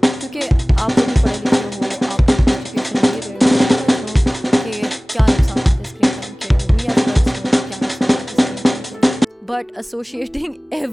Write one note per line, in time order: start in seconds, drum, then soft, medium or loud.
0.03 snare loud
0.03 closed hi-hat medium
0.13 closed hi-hat soft
0.21 closed hi-hat medium
0.41 closed hi-hat medium
0.51 kick medium
0.59 closed hi-hat medium
0.69 kick medium
0.78 closed hi-hat medium
0.88 snare soft
0.97 snare loud
0.97 closed hi-hat medium
1.07 snare medium
1.16 kick loud
1.16 closed hi-hat medium
1.25 snare medium
1.34 closed hi-hat medium
1.45 snare soft
1.52 snare loud
1.52 closed hi-hat medium
1.72 closed hi-hat medium
1.81 snare soft
1.90 closed hi-hat medium
2.01 snare soft
2.10 closed hi-hat medium
2.19 kick loud
2.28 snare loud
2.28 closed hi-hat medium
2.39 kick medium
2.47 snare medium
2.47 closed hi-hat medium
2.65 closed hi-hat medium
2.76 snare soft
2.85 closed hi-hat medium
2.94 snare soft
3.03 snare loud
3.03 closed hi-hat medium
3.13 closed hi-hat soft
3.22 closed hi-hat medium
3.41 snare medium
3.41 closed hi-hat medium
3.46 snare loud
3.46 closed hi-hat medium
3.50 snare medium
3.50 closed hi-hat medium
3.55 snare medium
3.55 closed hi-hat medium
3.59 snare loud
3.59 closed hi-hat medium
3.69 snare loud
3.69 closed hi-hat medium
3.78 closed hi-hat medium
3.88 snare loud
3.88 closed hi-hat medium
3.97 closed hi-hat soft
4.07 closed hi-hat medium
4.16 kick loud
4.16 closed hi-hat medium
4.26 snare medium
4.34 closed hi-hat medium
4.44 snare soft
4.53 snare loud
4.53 closed hi-hat medium
4.72 closed hi-hat medium
4.82 snare soft
4.91 closed hi-hat medium
5.09 closed hi-hat medium
5.19 kick medium
5.27 snare loud
5.27 closed hi-hat loud
5.39 kick medium
5.48 closed hi-hat medium
5.56 snare soft
5.66 kick loud
5.66 closed hi-hat medium
5.84 closed hi-hat medium
6.03 snare loud
6.03 closed hi-hat medium
6.13 closed hi-hat soft
6.22 closed hi-hat medium
6.41 closed hi-hat medium
6.50 kick loud
6.59 closed hi-hat medium
6.69 kick medium
6.79 closed hi-hat medium
6.88 snare soft
6.97 snare loud
6.97 closed hi-hat medium
7.07 snare medium
7.15 kick loud
7.15 closed hi-hat medium
7.26 snare medium
7.35 closed hi-hat medium
7.44 snare soft
7.53 snare loud
7.53 closed hi-hat loud
7.72 closed hi-hat medium
7.81 snare soft
7.90 closed hi-hat medium
8.01 snare soft
8.09 snare loud
8.09 closed hi-hat medium
8.19 closed hi-hat soft
8.27 closed hi-hat medium
8.38 snare loud
8.38 closed hi-hat medium
8.46 closed hi-hat soft
8.57 closed hi-hat medium
8.65 snare loud
8.65 closed hi-hat medium
8.75 closed hi-hat soft
8.84 closed hi-hat medium
9.03 snare loud
9.03 closed hi-hat medium
9.13 closed hi-hat soft